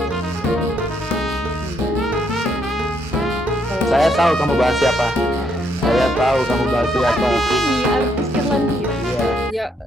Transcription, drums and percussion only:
0.10 cowbell, high conga, long guiro
0.44 high conga, low conga, low timbale, short guiro
0.61 high conga, short guiro
0.78 cowbell, high conga, long guiro
1.11 high conga, short guiro
1.29 short guiro
1.45 cowbell, high conga, long guiro
1.79 high conga, low timbale, short guiro
1.95 high conga, short guiro
2.12 cowbell, high conga, long guiro
2.29 high conga
2.46 high conga, short guiro
2.63 short guiro
2.79 cowbell, high conga, long guiro
3.13 high conga, low conga, low timbale, short guiro
3.30 short guiro
3.47 cowbell, high conga, long guiro
3.81 high conga, short guiro
3.97 short guiro
4.14 cowbell, high conga, long guiro
4.48 high conga, short guiro
4.65 short guiro
4.82 cowbell, high conga, long guiro
5.16 high conga, short guiro
5.32 short guiro
5.49 cowbell, high conga, long guiro
5.83 high conga, low conga, low timbale, short guiro
6.00 short guiro
6.16 cowbell, high conga, long guiro
6.50 high conga, short guiro
6.67 short guiro
6.83 cowbell, high conga, long guiro
7.17 high conga, short guiro
7.34 short guiro
7.50 cowbell, high conga, high timbale, long guiro
7.68 high timbale
7.84 high conga, low conga, high timbale, short guiro
8.00 high timbale, short guiro
8.17 cowbell, high conga, low timbale, long guiro
8.34 high conga, low timbale
8.51 high conga, low timbale, short guiro
8.68 low conga, low timbale, short guiro
8.84 cowbell, high conga, long guiro
9.19 high conga, short guiro
9.36 short guiro

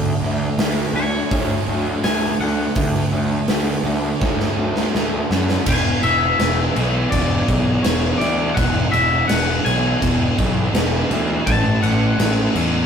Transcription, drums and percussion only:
0.59 snare, open hi-hat
1.31 kick, open hi-hat
2.04 snare, open hi-hat
2.75 kick, open hi-hat
2.95 snare
3.48 snare, open hi-hat
4.21 kick, snare
4.40 snare
4.76 snare
4.95 snare
5.31 snare
5.49 snare
5.66 kick, crash
6.03 crash
6.39 snare, crash
6.76 crash
7.12 kick, crash
7.48 kick, crash
7.84 snare, crash
8.21 crash
8.57 kick, crash
8.93 crash
9.29 snare, crash
9.66 crash
10.02 kick, crash
10.39 kick, crash
10.75 snare, crash
11.11 crash
11.47 kick, crash
11.83 crash
12.20 snare, crash
12.56 crash

